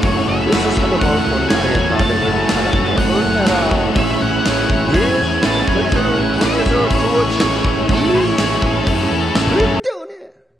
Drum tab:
HH |o---o---o---o---|o---o---o---o---|o---o---o---o---|o---o---o---o---|
SD |----o-o-----o---|----o-------o---|----o-------o---|----o-o----oo---|
BD |o-----o-o-----o-|o-----o-o-----o-|o-----o-o-----o-|o-----o-o-----o-|

HH |o---o---o---o---|
SD |----o-------o---|
BD |o-----o-o-----o-|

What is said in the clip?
그래서 사도 바울도 나의 나된 것은 하나님의 은혜라. 예수 그리스도를 통해서 주어진 이 절대 은혜